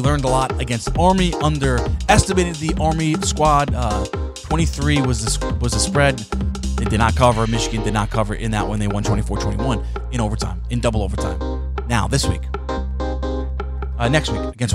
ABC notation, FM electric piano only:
X:1
M:4/4
L:1/16
Q:"Swing 16ths" 1/4=132
K:Fm
V:1 name="FM electric piano"
z2 [EFGAB] z [EFGAB] z6 [EFGAB] z3 [EFGAB] | z2 [DFABc] z [DFABc] z8 z3 | z2 [CEGBc] z [CEGBc] z6 [CEGBc] z3 [CEGBc] | z2 [CEGAc] z [CEGAc] z8 z3 |
z2 [EFGAB] z [EFGAB] z6 [EFGAB] z3 [EFGAB] | z2 [DFABc] z [DFABc] z8 z3 | z2 [CEGBc] z [CEGBc] z6 [CEGBc] z3 [CEGBc] | z2 [CEGAc] z [CEGAc] z6 [CEGAc] z [CEGAB] [CEGAe] z |]